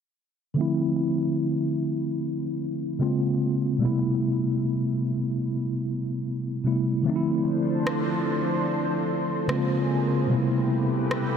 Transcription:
0.54 D3 F3 A3
0.59 C4 E4
2.99 C#3 G#3 A#3 C4 F4
3.78 B2 G3 A3
3.83 C3 B3 E4
6.64 C3 G3 A3 B3 E4
7.03 D3 F3 A3 D4 A4 C5
7.08 C4 D#4
7.16 E4
7.87 cross-stick
9.48 C#3 G#3 A#3 C4 F4 G#4, cross-stick
10.27 B2 C3 G3 A3 G4 B4
10.32 C3 B3 E4
11.11 cross-stick

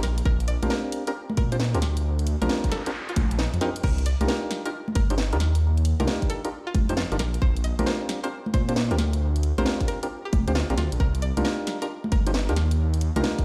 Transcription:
0.03 A#1 A#4, snare, open hi-hat
0.18 closed hi-hat
0.25 A#1 A#4, kick
0.40 closed hi-hat
0.48 D5, open hi-hat
0.62 A#1 C4 D4 F4 G4 A#4, closed hi-hat, high conga
0.70 A#4, snare
0.92 open hi-hat
1.07 C4 D4 F4 G4 A#4, closed hi-hat
1.30 high conga
1.37 A#2 A#4, kick, open hi-hat
1.52 C4 D4 F4 G4 C5, closed hi-hat
1.60 snare
1.74 D2 C4 D4 F4 G4 A#4, closed hi-hat
1.82 snare, open hi-hat
1.97 closed hi-hat
2.04 noise sweep
2.19 closed hi-hat
2.27 open hi-hat
2.42 A#1 C4 D4 F4 G4 A#4, closed hi-hat, high conga
2.49 snare
2.64 kick, open hi-hat
2.72 A4, snare, open hi-hat
2.86 C4 D4 F4 G4 A#4, closed hi-hat
3.09 F4, closed hi-hat
3.16 A#1, kick, open hi-hat, high conga
3.31 closed hi-hat
3.39 D#4, snare
3.53 F2, closed hi-hat
3.61 C4 D4 D#4 F4 G4 A#4, snare, open hi-hat
3.76 closed hi-hat
3.83 C2 A#4, kick, crash
3.98 closed hi-hat
4.06 D5, open hi-hat
4.20 C2 D4 D#4 F4 G4 A#4, closed hi-hat, high conga
4.28 A#4, snare
4.51 snare, open hi-hat
4.65 D4 D#4 F4 G4 A#4, closed hi-hat
4.88 high conga
4.95 G1 A#4, kick, open hi-hat
5.10 D4 D#4 F4 G4 C5, closed hi-hat
5.18 snare
5.32 D#2 D4 D#4 F4 G4 A#4, closed hi-hat
5.40 snare, open hi-hat
5.55 closed hi-hat
5.77 closed hi-hat
5.85 open hi-hat
6.00 C2 D4 D#4 F4 G4 A#4, closed hi-hat, high conga
6.07 snare
6.22 kick, open hi-hat
6.30 A4, open hi-hat
6.45 D4 D#4 F4 G4 A#4, closed hi-hat
6.67 F4
6.75 G1, kick, open hi-hat, high conga
6.89 F2 D4 D#4 F4 G4 C5, closed hi-hat
6.97 F4, snare
7.12 G1 D4 D#4 F4 G4 A#4, closed hi-hat
7.19 A#1 A#4, snare, open hi-hat
7.34 closed hi-hat
7.42 A#1 C5, kick
7.57 closed hi-hat
7.64 D#5, open hi-hat
7.79 A#1 C4 D4 F4 G4 A#4, closed hi-hat, high conga
7.86 C5, snare
8.09 snare, open hi-hat
8.23 C4 D4 F4 G4 A#4 C5, closed hi-hat
8.46 high conga
8.54 A#2 C5, kick, open hi-hat
8.69 C4 D4 F4 G4 C5, closed hi-hat
8.76 snare
8.91 D2 C4 D4 F4 G4 A#4, closed hi-hat
8.98 snare, open hi-hat
9.13 closed hi-hat
9.36 closed hi-hat
9.43 open hi-hat
9.58 A#1 C4 D4 F4 G4 A#4 C5, closed hi-hat, high conga
9.66 snare
9.81 kick, open hi-hat
9.88 A#4, open hi-hat
10.03 C4 D4 F4 G4 A#4, closed hi-hat
10.25 G4
10.33 F1, kick, open hi-hat, high conga
10.48 D2 C4 D4 F4 G4 C5, closed hi-hat
10.55 F4, snare
10.70 A#1 C4 D4 F4 G4 A#4, closed hi-hat
10.78 D2 F4, snare, open hi-hat
10.92 A#1, closed hi-hat
11.00 C2 A#4, kick
11.15 closed hi-hat
11.22 D5, open hi-hat
11.37 C2 D4 D#4 F4 G4 A#4, closed hi-hat, high conga
11.45 A#4, snare
11.67 snare, open hi-hat
11.82 D4 D#4 F4 G4 A#4, closed hi-hat
12.04 high conga
12.12 G1 A#4, kick, open hi-hat
12.27 D4 D#4 F4 G4 C5, closed hi-hat
12.34 snare
12.49 D#2 D4 D#4 F4 G4 A#4, closed hi-hat
12.56 snare, open hi-hat
12.71 closed hi-hat
12.94 closed hi-hat
13.01 open hi-hat
13.16 C2 D4 D#4 F4 G4 A#4, closed hi-hat, high conga
13.24 snare
13.39 kick, open hi-hat

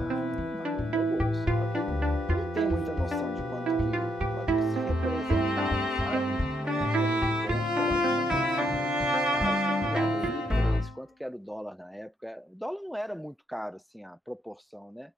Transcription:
Already playing: B2 E3 E4 B4
0.10 C4
0.38 E3
0.65 D4
0.78 A2
0.93 E4
1.20 A2 G4
1.46 A2 F3 F4 G4
1.75 D4
1.88 D2
2.02 D4
2.29 F2 F4
2.57 E4
2.70 F2
2.97 F2
3.11 D4
3.38 B2
3.66 E4
3.79 A2
3.93 F4
4.20 A2 G4
4.47 A2 C3 A3 C4 E4
4.76 C4
4.89 E2
5.03 C4
5.30 G2 E4
5.58 D4
5.71 G2
5.98 G2
6.13 C4
6.39 D3
6.67 D4
6.81 A2
6.94 E4
7.22 A2 G4
7.48 A2 D3 C4 F4
7.77 D4
7.90 A2
8.04 C4
8.30 C3 E4
8.58 D4
8.72 C3
9.00 C3
9.14 C4
9.41 G3
9.69 D4
9.82 A2
9.95 C4 E4
10.23 A2 F4
10.50 A1 C3 A3 C4 G4

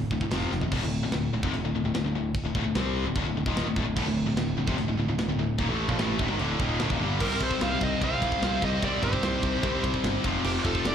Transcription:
0.11 D1 D2 A2, kick
0.21 D2 A2, kick
0.31 F1 F2 C3 F3, snare, open hi-hat
0.52 F1 F2 C3, snare
0.61 F2 C3, floor tom
0.72 D1 D2 A2, kick, crash, china
0.82 D1 D2 A2
1.03 D1 D2 A2
1.12 D1 D2 A2, snare, china
1.33 D1 D2 A2
1.43 F1 F2 C3, kick
1.53 D1 D2 A2, china
1.64 D1 D2 A2
1.74 D1 D2 A2
1.84 D1 D2 A2
1.94 D1 D2 A2, snare, china
2.04 D1 D2 A2
2.13 D1 D2 A2
2.35 kick, china
2.44 D1 D2 A2
2.55 D1 D2 A2, kick
2.64 D1 D2 A2
2.75 C2 C3 G3 C4, snare, china
3.05 D1 D2 A2
3.15 D1 D2 A2, kick, china
3.26 D1 D2 A2
3.36 D1 D2 A2
3.46 D#1 D#2 A#2 D#3, kick
3.57 snare, china
3.66 D1 D2 A2
3.76 D1 D2 A2, kick
3.87 D1 D2 A2
3.96 D1 D2 A2, kick, crash, china
4.06 D1 D2 A2
4.26 D1 D2 A2
4.37 D1 D2 A2, snare, china
4.57 D1 D2 A2
4.68 F1 F2 C3, kick
4.77 D1 D2 A2, china
4.87 D1 D2 A2
4.97 D1 D2 A2
5.07 D1 D2 A2
5.18 D1 D2 A2, snare, china
5.28 D1 D2 A2
5.39 D1 D2 A2
5.58 D#1 D#2 A#2, kick, china
5.69 A1 A2 E3 A3
5.89 A#1 A#2 F3, kick
5.99 A1 A2 E3 A3, snare, china
6.19 D1 D2 A2, kick
6.29 G#1 G#2 D#3
6.39 D1 D2 A2 D3, china
6.59 D#1 D#2 A#2 D#3, kick
6.79 D1 D2 A2, snare, china
6.90 D#1 D#2 A#2, kick
7.00 G1 G2 D3 G3
7.19 C2 C3 G3 C4 D#4 G4 A#4, kick, crash
7.23 C5
7.40 C2 A4 C5, kick, ride
7.51 kick
7.61 C2 C5 F5, snare, ride
7.81 C2 C5 D#5, kick, ride
8.01 C2 C3 G3 C4 D#4 G4 C5 F5, kick, ride
8.22 C2, kick, ride
8.32 kick
8.42 C2, snare, ride
8.62 C2 C5 D#5, kick, ride
8.81 C2 C3 G3 C4 D#4 G4 C5 D5, kick, ride
9.02 G1 G4 C5, kick, ride
9.13 kick
9.23 C2, snare, ride
9.43 C2, kick, ride
9.62 C2 C3 G3 C4 D#4 G4, kick, ride
9.66 C5
9.83 C2, kick, ride
9.94 kick
10.04 G1, snare, ride
10.23 F1 F2 C3 F3 A3 C4 F4, kick, ride
10.44 F1 C4 G4, crash
10.64 F1 F4 A4, kick, ride
10.75 kick
10.85 F1 A4 D5, snare, ride

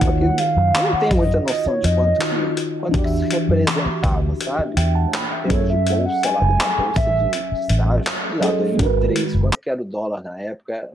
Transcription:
Already playing: D#3 F#5
0.00 D#2 D#4 F4 F#4, kick, closed hi-hat
0.06 C#5
0.21 F#5
0.38 F5, closed hi-hat
0.56 F#2
0.75 clap, closed hi-hat
0.93 F#5, muted fingered electric bass stroke
1.11 F#2 D#5, kick, closed hi-hat
1.48 D#5, closed hi-hat
1.66 C#5, muted fingered electric bass stroke
1.84 F2 D#5, closed hi-hat
2.18 D#3 D#4 F4 F#4, clap, closed hi-hat
2.23 D#5
2.57 closed hi-hat
2.89 E3 D4
2.94 E2 F#4 G4, kick, closed hi-hat
2.98 D5
3.05 E5
3.31 closed hi-hat
3.48 F#2
3.67 clap, closed hi-hat
3.86 muted fingered electric bass stroke
4.04 D2, kick, closed hi-hat
4.41 closed hi-hat
4.58 muted fingered electric bass stroke
4.77 E2 E5 G5, closed hi-hat
4.95 F#5 A5
5.13 G5 B5, clap, closed hi-hat
5.32 E5 G5
5.45 F#3 C#4
5.50 F#2 G#4 A4 C#5, kick, closed hi-hat
5.55 E5
5.70 E5
5.87 closed hi-hat
6.06 F#5
6.23 G#5, closed hi-hat
6.41 F#1
6.60 clap, closed hi-hat
6.78 muted fingered electric bass stroke
6.96 A1 E5, kick, closed hi-hat
7.33 closed hi-hat
7.51 muted fingered electric bass stroke
7.69 A1, closed hi-hat
8.06 clap, closed hi-hat
8.40 F#3 C#4 G#4 A4, closed hi-hat
8.45 D#5
8.75 D#3 G#3
8.79 G#1 F#4 A#4, kick, closed hi-hat
8.85 B4
9.16 closed hi-hat
9.34 F#1

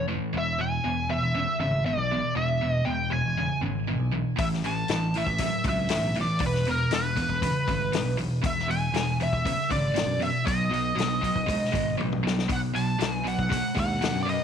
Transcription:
Already playing: F1
0.08 A2 E3
0.33 E1 E2 B2
0.38 E5
0.59 E2 B2 G#5
0.84 E1 E2 B2
1.09 E2 B2 E5
1.23 E1
1.34 E2 C#3
1.60 G#1 E2 C#3 E5
1.86 E2 B2 D5
1.98 B1
2.12 E2 B2
2.35 E1 E2 B2 E5
2.61 E2 B2
2.72 D#5
2.85 E1 E2 B2 G5
3.10 E2 B2 G#5
3.26 E1
3.37 E2 C#3
3.62 G#1 E2 C#3
3.88 E2 B2
4.00 B1
4.12 E2 B2
4.36 A1 A2 E3 E5, kick, open hi-hat
4.53 snare
4.64 A2 E3 A5, open hi-hat
4.88 A1 A2 E3, snare, open hi-hat
5.14 A2 E3 E5, open hi-hat
5.27 A1, kick
5.38 A2 F#3, kick, open hi-hat
5.64 C#2 A2 F#3, kick, open hi-hat
5.69 E5
5.89 A2 E3, snare, open hi-hat
6.03 B1
6.14 A2 E3, open hi-hat
6.21 D5
6.39 E1 E2 B2, kick, open hi-hat
6.46 B4
6.54 snare
6.65 E2 B2, open hi-hat
6.71 A#4
6.91 E1 E2 B2, snare, open hi-hat
6.95 B4
7.16 E2 B2, kick, open hi-hat
7.29 E1, kick
7.42 E2 C#3, kick, open hi-hat
7.68 G#1 E2 C#3, kick, open hi-hat
7.92 E2 B2, snare, open hi-hat
8.05 B1
8.17 E2 B2, open hi-hat
8.42 E1 E2 B2, kick, open hi-hat
8.46 E5
8.59 snare
8.68 E2 B2 G#5, open hi-hat
8.92 E1 E2 B2, snare, open hi-hat
9.20 E2 B2 E5, open hi-hat
9.33 E1, kick
9.45 E2 C#3, kick, open hi-hat
9.70 G#1 E2 C#3 D5, kick, open hi-hat
9.94 E2 B2, snare, open hi-hat
10.06 F#2
10.20 E2 B2 E5, open hi-hat
10.46 B1 B2 F#3 D#5, kick, open hi-hat
10.71 B2 F#3, open hi-hat
10.96 B1 B2 F#3, open hi-hat
11.00 snare
11.21 B2 F#3, kick, open hi-hat
11.36 B1, kick
11.46 B2 G#3, kick, open hi-hat
11.64 snare
11.72 G#1 B2 G#3, kick, open hi-hat
11.97 A1 B2 F#3, high tom
12.12 mid tom
12.23 B1 B2 F#3
12.27 snare
12.39 snare
12.48 B1 B2 F#3, kick, open hi-hat
12.53 F#5
12.74 B2 F#3 A5, open hi-hat
12.98 B1 B2 F#3, snare, open hi-hat
13.14 G#5
13.23 B2 F#3, open hi-hat
13.28 F#5
13.38 B1, kick
13.49 B2 G#3, kick, open hi-hat
13.75 D#2 B2 G#3, kick, open hi-hat
13.79 F#5
14.01 B2 F#3, snare, open hi-hat
14.15 F#2
14.23 B2 F#3 D5
14.29 D#5, open hi-hat

